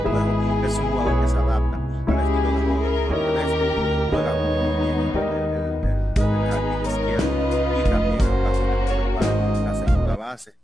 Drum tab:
HH |------|------|------|xxxxxx|
SD |------|------|------|---o--|
BD |------|------|------|o----o|

HH |xxxxxx|
SD |---o--|
BD |o----o|